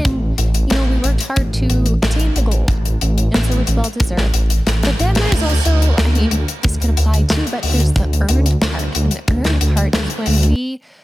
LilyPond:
<<
  \new Staff \with { instrumentName = "Detuned saw bass" } { \clef bass \time 4/4 \key a \phrygian \tempo 4 = 91 a,,8 a,,8 a,,8 a,,16 r16 a,,16 a,,16 a,,8 a,,8 a,,8 | a,,8 a,,8 a,,8 a,,16 r16 a,,16 a,,16 a,,8 a,,8 a,,8 | d,8 d,8 d,8 d,16 r16 d,16 d,16 d,8 d,16 r16 d,8 | d,8 d,8 d,8 d,16 r16 d,16 d,16 d,8 d,16 r16 d,8 | }
  \new DrumStaff \with { instrumentName = "Drums" } \drummode { \time 4/4 <hh bd>8 hh16 hh16 <hh sn>8 hh16 hh16 <hh bd>8 hh16 hh16 <hh sn>16 hh16 hh16 hh16 | <hh bd>16 hh16 hh16 hh16 <hh sn>16 hh16 hh16 hh16 <hh bd>16 sn16 hh16 hh16 <hh sn>16 <hh sn>16 hh16 <hh sn>16 | <cymc hh bd>16 hh16 hh16 hh16 <hh sn>16 hh16 hh16 hh16 <hh bd>16 hh16 hh16 hh16 <hh sn>16 hh16 hho16 hh16 | <hh bd>16 hh16 hh16 hh16 <hh sn>16 hh16 hh16 hh16 <hh bd>16 <hh sn>16 hh16 hh16 <hh sn>16 hh16 hho16 hh16 | }
>>